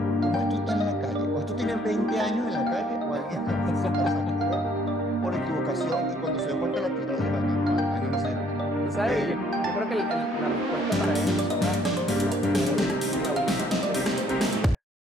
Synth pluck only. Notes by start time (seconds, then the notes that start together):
0.22 F5
0.34 G5
0.69 F5
0.81 D#5
1.15 D5
2.08 G5
2.20 A5
2.55 G5
2.67 F5
3.01 D#5
3.95 F5
4.06 G5
4.41 F5
4.53 D#5
4.87 D5
5.81 D#5
5.92 F5
6.27 D#5
6.39 D5
6.74 C5
7.67 F5
7.78 G5
8.13 F5
8.25 D#5
8.60 D5
9.53 G5
9.64 A5
9.99 G5
10.11 F5
10.46 D#5
11.39 D5
11.50 D#5
11.85 D5
11.97 C5
12.32 A#4
13.25 D#5
13.36 F5
13.71 D#5
13.83 D5
14.18 C5